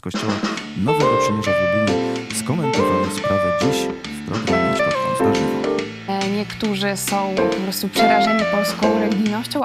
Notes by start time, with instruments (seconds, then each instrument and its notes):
0.14 snare
0.28 snare
0.43 snare
0.57 upright bass D2, kick, ride
0.88 soprano saxophone A4
1.00 upright bass C2, grand piano A3 D4 G4 A#4, soprano saxophone C5, kick, hi-hat pedal, ride
1.31 soprano saxophone A4
1.44 upright bass C3, soprano saxophone D5, kick, ride
1.87 upright bass A#2, grand piano G3 C4 F4 A4, kick, hi-hat pedal, ride
2.15 ride
2.30 upright bass A2, kick, ride
2.63 soprano saxophone A4
2.73 upright bass G2, grand piano A3 D4 G4 A#4, kick, hi-hat pedal, ride
2.80 soprano saxophone C5
3.02 snare
3.07 soprano saxophone A4
3.17 upright bass F2, kick, ride
3.23 soprano saxophone D5
3.61 upright bass D#2, grand piano G3 C4 F4 A4, kick, snare, hi-hat pedal, ride
3.90 kick
4.04 upright bass D2, kick, ride
4.33 snare
4.47 upright bass C#2, grand piano G3 C4 F4 A4, kick, hi-hat pedal, ride
4.53 soprano saxophone E5
4.75 ride
4.79 soprano saxophone D5
4.91 upright bass C2, kick, ride
4.95 soprano saxophone C5
5.19 grand piano G3 C4 F4 A4, kick
5.35 upright bass D2, kick, hi-hat pedal, ride
5.63 grand piano A3 D4 G4 A#4, ride
5.78 upright bass A1, kick, ride
6.21 upright bass A#1, kick, hi-hat pedal, ride
6.50 ride
6.64 upright bass C2, kick, ride
7.07 upright bass D2, kick, hi-hat pedal, ride
7.37 grand piano A#3 E4 A4 C5, ride
7.52 upright bass G2, kick, ride
7.95 upright bass E2, grand piano G3 C4 F4 A4, soprano saxophone F5, kick, hi-hat pedal, ride
8.24 soprano saxophone E5, ride
8.39 upright bass F2, soprano saxophone D5, kick, ride
8.68 snare
8.82 upright bass G2, grand piano A#3 E4 A4 C5, kick, hi-hat pedal, ride
9.11 ride
9.26 upright bass A#2, kick, ride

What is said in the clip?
Kościoła Nowego Przymierza w Lublinie skomentowali sprawę dziś w programie Idź Pod Prąd na żywo. E, Niektórzy są po prostu przerażeni polską religijnością,